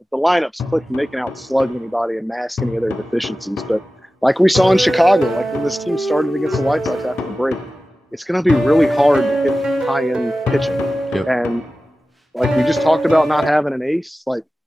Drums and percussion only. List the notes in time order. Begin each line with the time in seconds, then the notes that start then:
0.60 frame drum
0.94 frame drum
1.27 frame drum
1.60 frame drum
2.58 frame drum
2.91 frame drum
3.24 frame drum
3.57 frame drum
4.56 frame drum
4.89 frame drum
5.22 frame drum
5.55 frame drum
6.54 frame drum
6.86 frame drum
7.18 frame drum
7.51 frame drum
8.50 frame drum
8.84 frame drum
9.16 frame drum
9.48 frame drum
10.46 frame drum
10.79 frame drum
11.12 frame drum
11.45 frame drum
12.44 frame drum
12.77 frame drum
13.10 frame drum
13.42 frame drum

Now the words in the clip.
If the lineup's clicking, they can outslug anybody and mask any of their deficiencies. But like we saw in Chicago, like when this team started against the White Sox after the break, it's going to be really hard to hit high end pitching. Yep. And like we just talked about not having an ace, like